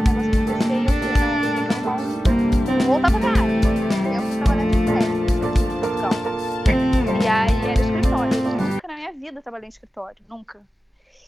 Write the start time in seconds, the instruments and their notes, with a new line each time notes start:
Already playing: upright piano G2 A#2 D3 A3 D4 G4 A4, string section A#2 G3 D4 A4, cello A3
0.06 kick, closed hi-hat
0.19 closed hi-hat
0.33 kick, closed hi-hat
0.46 upright piano A3 A#3 D4 G4 A4, closed hi-hat
0.61 cello A#3, snare
0.74 closed hi-hat
0.88 cello D4, kick, closed hi-hat
1.01 upright piano A3 A#3 D4 G4 A4, snare, closed hi-hat
1.15 kick, closed hi-hat
1.43 upright piano A3 A#3 D4 G4 A4, closed hi-hat
1.56 closed hi-hat
1.70 snare
1.83 upright piano A3 A#3 D4 G4 A4, closed hi-hat
1.98 open hi-hat
2.11 closed hi-hat
2.25 upright piano C2 G2 G3 C4 E4 G4 C5, string section C3 E4 G4, french horn section D3 D4, cello A#3, kick, closed hi-hat
2.39 closed hi-hat
2.52 kick, closed hi-hat
2.66 upright piano G3 C4 E4 G4 C5, cello C4, closed hi-hat
2.80 snare
2.94 closed hi-hat
3.08 cello A3, kick, closed hi-hat
3.21 upright piano G3 C4 E4 G4 C5, snare, closed hi-hat
3.35 french horn section E3 E4, kick, closed hi-hat
3.49 closed hi-hat
3.62 upright piano G3 C4 E4 G4 D5, kick, closed hi-hat
3.76 closed hi-hat
3.91 cello G3, snare
4.04 upright piano G3 C4 E4 G4 C5, closed hi-hat
4.18 cello A3, open hi-hat
4.31 closed hi-hat
4.45 upright piano A#1 F2 A#2 D4 F4 A4 D5, string section A#2 F3 D4 A5, french horn section F3 F4, kick, closed hi-hat
4.59 closed hi-hat
4.73 kick, closed hi-hat
4.87 upright piano A#2 D4 F4 A4 D5, closed hi-hat
5.01 snare
5.15 closed hi-hat
5.28 kick, closed hi-hat
5.42 upright piano A#2 D4 F4 A4 D5, closed hi-hat
5.56 kick, closed hi-hat
5.70 closed hi-hat
5.82 upright piano A#3 D4 F4 A4 A#4, closed hi-hat
5.97 closed hi-hat
6.11 snare
6.24 upright piano A#3 D4 F4 A4 A#4, closed hi-hat
6.39 open hi-hat
6.52 closed hi-hat
6.65 upright piano F2 C3 A3 C4 F4 A4 C5, string section A2 F3 C4, french horn section A3 A4, cello C4, kick, closed hi-hat
6.79 closed hi-hat
6.93 kick, closed hi-hat
7.07 cello G3, upright piano A3 C4 F4 A4 C5, closed hi-hat
7.21 snare
7.35 closed hi-hat
7.48 cello A3, kick, closed hi-hat
7.62 upright piano A3 C4 F4 A4 D5, closed hi-hat
7.76 cello A3, kick, closed hi-hat
8.03 upright piano A3 C4 F4 A4 D5, cello C4, kick, closed hi-hat
8.17 closed hi-hat
8.31 snare
8.44 upright piano A3 C4 F4 A4 D5, closed hi-hat
8.58 upright piano G2 D3 G3 B3 D4 G4 B4, string section B2 G3 D4 G4, cello G3, french horn section G3 G4, open hi-hat
8.71 closed hi-hat